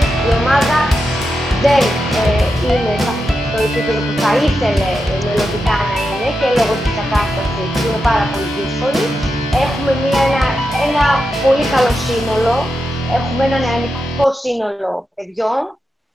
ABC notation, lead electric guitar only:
X:1
M:4/4
L:1/16
Q:1/4=101
K:A
V:1 name="Lead electric guitar"
e12- e2 z2 | z2 =g4 e2 a e B2 d2 z2 | z6 b2 a =g e B A =G E D | E12 z4 |
z4 b =g e b g e b g e2 ^G2 | z16 |]